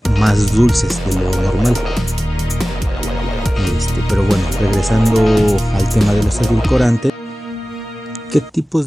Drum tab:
HH |x-x-x-x-x-x-x---|x-x-x-x-x-x-x---|x-x-x-x-x-x-x---|x-x-x-x-x-x-x---|
SH |----------x----x|---x---x--------|----------x----x|---x---x--------|
SD |--------o-------|--o-----o-------|--------o-------|--o-----o-------|
BD |o-----o---------|----------o-----|o-----o---------|----------o---o-|

HH |----------------|
SH |----------------|
SD |----------------|
BD |----------------|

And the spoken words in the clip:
más dulces de lo normal. Este, pero bueno, regresando al tema de los edulcorantes, ¿qué tipos